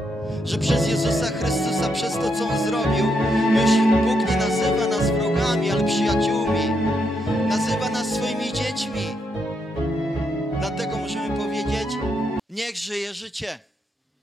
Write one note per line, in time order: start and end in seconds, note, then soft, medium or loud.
0.00 0.71 G#2 medium
0.00 0.34 G#3 medium
0.00 0.28 G#4 soft
0.00 0.35 C5 medium
0.00 0.71 D#5 soft
0.00 2.88 G#5 soft
0.06 0.12 G#2 soft
0.06 0.71 D#4 soft
0.13 0.20 G#2 soft
0.22 0.28 G#2 soft
0.29 0.37 G#1 medium
0.29 0.37 G#2 medium
0.29 0.36 G#2 medium
0.29 1.41 G#4 soft
0.37 0.44 G#2 medium
0.45 0.51 G#2 medium
0.49 0.59 G#2 medium
0.49 0.71 C5 soft
0.61 0.67 G#2 medium
0.66 0.76 C#2 medium
0.66 2.83 C#3 medium
0.66 1.75 C#3 medium
0.66 1.02 E3 medium
0.66 0.84 E3 medium
0.66 0.95 E3 medium
0.66 0.95 C#4 medium
0.66 1.38 E4 medium
0.66 0.76 E4 medium
0.66 0.76 C#5 medium
0.66 0.84 C#5 medium
0.66 1.02 E5 medium
0.66 1.07 E5 medium
0.66 0.76 E5 medium
1.04 1.14 C#2 medium
1.04 1.23 D#3 medium
1.04 1.22 E3 medium
1.04 1.13 E4 medium
1.04 2.13 E4 medium
1.04 1.21 C#5 medium
1.04 1.13 C#5 medium
1.04 1.23 D#5 medium
1.04 1.26 D#5 medium
1.04 1.14 E5 medium
1.22 1.42 E3 medium
1.22 1.41 E5 medium
1.22 1.42 E5 medium
1.41 1.50 C#2 medium
1.41 1.58 E3 medium
1.41 2.14 F#3 medium
1.41 1.77 D#4 medium
1.41 1.50 E4 medium
1.41 2.87 G#4 medium
1.41 1.50 C#5 medium
1.41 1.58 C#5 medium
1.41 1.50 E5 medium
1.41 2.13 F#5 medium
1.41 2.15 F#5 medium
1.78 1.87 C#2 medium
1.78 1.94 E3 medium
1.78 2.14 C#4 medium
1.78 1.86 E4 medium
1.78 1.86 C#5 medium
1.78 1.94 C#5 medium
1.78 3.91 C#5 medium
1.78 1.87 E5 medium
2.13 2.22 C#2 medium
2.13 2.30 E3 medium
2.13 2.83 G#3 loud
2.13 2.21 E4 medium
2.13 2.49 E4 medium
2.13 2.88 E4 medium
2.13 2.21 C#5 medium
2.13 2.30 C#5 medium
2.13 2.23 E5 medium
2.13 2.83 G#5 medium
2.13 2.84 G#5 medium
2.48 2.57 C#2 medium
2.48 2.65 E3 medium
2.48 2.88 G#3 soft
2.48 2.84 D#4 medium
2.48 2.57 E4 medium
2.48 2.64 C#5 medium
2.48 2.56 C#5 medium
2.48 2.58 E5 medium
2.83 2.93 C#2 medium
2.83 3.00 C#3 medium
2.83 3.88 C#3 medium
2.83 4.98 C#3 medium
2.83 3.10 F#3 medium
2.83 4.28 A3 loud
2.83 2.91 C#4 medium
2.83 3.19 C#4 medium
2.83 3.10 C#4 medium
2.83 2.91 C#5 medium
2.83 2.99 C#5 medium
2.83 2.93 F#5 medium
2.83 4.28 A5 loud
2.83 4.29 A5 loud
3.19 3.29 C#2 medium
3.19 3.36 C#3 medium
3.19 3.27 C#4 medium
3.19 4.27 C#4 medium
3.19 3.56 E4 medium
3.19 3.27 C#5 medium
3.19 3.37 C#5 medium
3.19 3.28 F#5 medium
3.55 3.64 C#2 medium
3.55 3.71 C#3 medium
3.55 3.63 C#4 medium
3.55 4.28 F#4 medium
3.55 5.03 F#4 medium
3.55 3.63 C#5 medium
3.55 3.72 C#5 medium
3.55 3.65 F#5 medium
3.91 4.01 C#2 medium
3.91 4.07 C#3 medium
3.91 3.99 C#4 medium
3.91 3.99 C#5 medium
3.91 4.08 C#5 medium
3.91 6.08 C#5 medium
3.91 3.99 F#5 medium
4.26 4.36 C#2 medium
4.26 4.43 C#3 medium
4.26 4.99 F#3 loud
4.26 4.36 C#4 medium
4.26 5.35 C#4 medium
4.26 5.00 A4 medium
4.26 4.44 C#5 medium
4.26 4.36 C#5 medium
4.26 4.34 F#5 medium
4.26 4.99 F#5 medium
4.26 4.98 F#5 medium
4.62 4.71 C#2 medium
4.62 4.80 C#3 medium
4.62 5.03 A3 medium
4.62 4.70 C#4 medium
4.62 4.70 C#5 medium
4.62 4.79 C#5 medium
4.62 4.71 F#5 medium
4.98 5.07 C#2 medium
4.98 5.25 C#3 medium
4.98 6.50 C#3 medium
4.98 5.16 C#3 medium
4.98 5.70 E3 loud
4.98 5.06 C#4 medium
4.98 5.25 C#4 medium
4.98 5.35 G#4 medium
4.98 5.06 C#5 medium
4.98 5.16 C#5 medium
4.98 5.74 E5 medium
4.98 5.72 E5 medium
4.98 5.07 G#5 medium
5.34 5.44 C#2 medium
5.34 5.52 C#3 medium
5.34 5.42 C#4 medium
5.34 7.31 C#4 medium
5.34 5.72 F#4 medium
5.34 5.42 C#5 medium
5.34 5.53 C#5 medium
5.34 5.45 G#5 medium
5.71 5.79 C#2 medium
5.71 5.88 C#3 medium
5.71 6.47 G#3 loud
5.71 5.79 C#4 medium
5.71 6.47 E4 medium
5.71 6.50 G#4 medium
5.71 5.79 C#5 medium
5.71 5.88 C#5 medium
5.71 6.46 G#5 medium
5.71 5.79 G#5 medium
5.71 6.48 G#5 medium
6.08 6.16 C#2 medium
6.08 6.24 C#3 medium
6.08 6.16 C#4 medium
6.08 6.16 C#5 medium
6.08 6.85 C#5 medium
6.08 6.26 C#5 medium
6.08 6.16 G#5 medium
6.46 6.54 F#1 medium
6.46 7.31 F#2 medium
6.46 6.63 C#3 medium
6.46 6.75 C#3 medium
6.46 7.26 A3 medium
6.46 6.75 C#4 medium
6.46 6.55 C#4 medium
6.46 6.87 D#4 medium
6.46 6.55 C#5 medium
6.46 6.63 C#5 medium
6.46 6.54 F#5 medium
6.46 7.25 A5 medium
6.46 6.98 A5 medium
6.86 6.94 F#1 medium
6.86 7.02 C#3 medium
6.86 6.94 C#4 medium
6.86 7.16 C#4 medium
6.86 7.30 F#4 soft
6.86 6.94 C#5 soft
6.86 7.30 C#5 soft
6.86 7.04 C#5 soft
6.86 6.94 F#5 medium
7.26 7.35 G#1 medium
7.26 8.49 G#2 medium
7.26 9.78 G#2 medium
7.26 7.43 D#3 medium
7.26 7.59 D#3 medium
7.26 8.10 A3 medium
7.26 7.35 C4 medium
7.26 7.58 C4 medium
7.26 9.32 C4 medium
7.26 7.36 G#4 medium
7.26 7.45 C5 medium
7.26 7.34 D#5 medium
7.26 8.12 A5 medium
7.26 8.10 A5 medium
7.69 7.77 G#1 medium
7.69 7.85 D#3 soft
7.69 8.92 G#3 soft
7.69 7.77 C4 medium
7.69 7.77 G#4 soft
7.69 7.87 C5 soft
7.69 7.77 D#5 soft
8.10 8.20 G#1 soft
8.10 8.26 D#3 medium
8.10 9.35 G#3 medium
8.10 9.79 D#4 soft
8.10 8.50 D#4 medium
8.10 8.28 C5 soft
8.10 8.19 D#5 soft
8.10 9.35 G#5 medium
8.10 9.36 G#5 medium
8.53 8.62 G#1 medium
8.53 8.69 D#3 soft
8.53 8.93 C#4 medium
8.53 9.78 C5 soft
8.53 8.71 C5 soft
8.53 8.61 D#5 soft
8.93 9.02 G#1 medium
8.93 9.10 D#3 soft
8.93 10.12 G#3 soft
8.93 9.35 C4 medium
8.93 9.11 C5 soft
8.93 9.02 D#5 soft
9.34 9.43 G#1 medium
9.34 9.78 D#3 soft
9.34 9.51 D#3 soft
9.34 9.75 D#4 medium
9.34 9.52 C5 soft
9.34 9.43 D#5 soft
9.75 9.84 C#2 medium
9.75 12.00 C#3 medium
9.75 11.25 C#3 medium
9.75 10.49 E3 medium
9.75 10.04 E3 medium
9.75 9.84 C#4 medium
9.75 10.04 C#4 medium
9.75 10.12 E4 medium
9.75 9.84 G#4 medium
9.75 11.25 G#4 medium
9.75 9.84 C#5 medium
9.75 10.49 E5 medium
9.75 10.55 E5 medium
10.13 10.23 C#2 medium
10.13 11.27 G#3 soft
10.13 10.23 C#4 soft
10.13 10.54 D#4 medium
10.13 10.23 G#4 soft
10.13 10.24 C#5 soft
10.52 10.61 C#2 medium
10.52 11.10 F#3 medium
10.52 10.60 C#4 soft
10.52 12.03 C#4 medium
10.52 12.04 E4 soft
10.52 10.60 G#4 soft
10.52 10.63 C#5 soft
10.52 11.12 F#5 medium
10.52 11.10 F#5 medium
10.90 10.99 C#2 medium
10.90 10.98 C#4 medium
10.90 10.98 G#4 soft
10.90 12.40 C#5 soft
10.90 11.01 C#5 medium
11.10 11.30 A3 medium
11.10 11.29 A5 medium
11.28 11.37 C#2 medium
11.28 12.00 C#3 medium
11.28 12.04 G#3 soft
11.28 11.84 G#3 medium
11.28 11.37 C#4 soft
11.28 11.36 G#4 medium
11.28 12.04 G#4 medium
11.28 11.39 C#5 soft
11.28 11.86 G#5 medium
11.28 11.84 G#5 medium
11.65 11.74 C#2 medium
11.65 12.35 C#4 soft
11.65 11.74 C#4 soft
11.65 11.73 G#4 soft
11.65 11.73 C#5 soft
11.84 12.02 B3 medium
11.84 12.02 B5 medium
11.84 12.04 B5 medium
12.00 12.09 C#2 medium
12.00 12.40 C#3 medium
12.00 12.27 F#3 medium
12.00 12.40 A3 medium
12.00 12.08 C#4 medium
12.00 12.27 C#4 medium
12.00 12.08 F#4 medium
12.00 12.37 F#4 medium
12.00 12.40 F#4 medium
12.00 12.10 C#5 medium
12.00 12.40 A5 medium
12.36 12.40 C#4 soft
12.36 12.40 F#4 soft